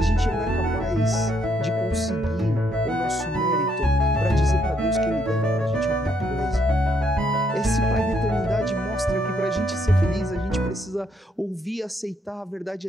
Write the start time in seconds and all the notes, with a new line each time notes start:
0.00 E1 E3 A5
0.16 E4 A4 B4 F#5
0.28 E4 G#5 A5
0.32 B1 A4 B4 G#5
0.47 E1 B2 A5
0.64 E4 A4 B4 F#5
0.79 E1 E4 A4 B4 E5
0.95 A1 A3 E5
1.12 A4 B4 C#5 G#5
1.27 A4 B4 C#5 F#5
1.42 A2 E3 E5
1.60 A4 B4 C#5
1.76 A4 B4 C#5
1.90 E2 A3
2.08 A4 B4 C#5
2.23 E2 A4 B4 C#5
2.39 A1 E3
2.56 A4 B4 C#5
2.71 A1 A4 B4 C#5 E5
2.86 B1 B3 F#5
3.03 F#4 B4 D5
3.19 F#4 B4 D5 A5
3.34 B2 F#3 B5
3.51 F#4 B4 D5
3.67 F#4 B4 D5 A5
3.82 C#2 C#4 G#5
3.99 G#4 C#5 E5 G#5
4.14 G#1 G#4 C#5 E5 A5
4.30 C#2 G#3 G#5
4.48 G#4 C#5 E5
4.62 C#2 G#4 C#5 E5 F#5
4.77 A1 A3 E5
4.95 A4 C#5 E5 F#5
5.10 A4 C#5 E5
5.25 A2 E3 C#5
5.43 A4 C#5 D5 E5
5.58 A4 C#5 E5
5.73 B1 B3 D5
5.90 B4 D5 F#5
6.05 F#2 B4 D5 F#5
6.20 B1 F#3 F#5
6.38 B4 D5 F#5
6.53 B1 B4 D5 E5 F#5
6.68 C#2 C#4 F#5
6.86 B4 C#5 E5
7.01 B4 C#5 E5 G#5
7.17 C#3 G#3 B5
7.33 B4 C#5 E5
7.49 B4 C#5 E5 A5
7.64 A1 A3 G#5
7.82 A4 C#5 E5
7.96 E2 A4 C#5 E5 A5
8.11 A1 E3 G#5
8.15 G#5
8.29 A4 C#5 E5 F#5
8.44 A1 A4 C#5 E5
8.59 B1 B3 D5
8.77 B4 D5 F#5
8.92 B4 D5 F#5
9.07 B2 F#3
9.25 B4 D5 F#5
9.40 B4 D5 F#5
9.55 F#2 B3
9.72 B4 D5 F#5
9.88 F#2 B4 D5 F#5
10.03 B1 F#3
10.19 B4 D5 F#5
10.34 B1 B4 D5 F#5
10.49 B1 F#2 D3 F#3 B3 F#4 B4